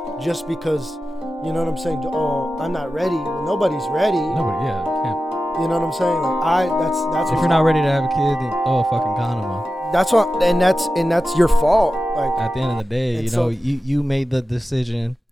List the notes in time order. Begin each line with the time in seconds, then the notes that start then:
Already playing: C4 D#4 F4 G4
0.07 D4
0.30 F4
0.76 D4
1.21 C4
1.44 D4
1.90 C4
2.12 A#3
2.58 D4
3.03 F4
3.25 A#3
3.71 G4
4.16 G4
4.40 F4
4.86 D#4
5.32 F4
5.55 G4
6.01 D#4
6.23 C4
6.69 D#4
7.15 G4
7.37 C4
7.83 G4
8.29 G4
8.51 F4
8.97 D#4
9.42 F4
9.65 G4
10.11 D#4
10.34 A#3
10.79 D4
11.24 F4
11.48 A#3
11.93 G4
12.39 G4
12.62 F4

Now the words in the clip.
just because, you know what I'm saying. Oh, I'm not ready. Well, nobody's ready. Nobody. Yeah, can't. You know what I'm saying? Like I, that's that's If you're not ready to have a kid, then throw a fucking condom on. that's what, and that's and that's your fault. Like, At the end of the day, you so- know, you you made the decision.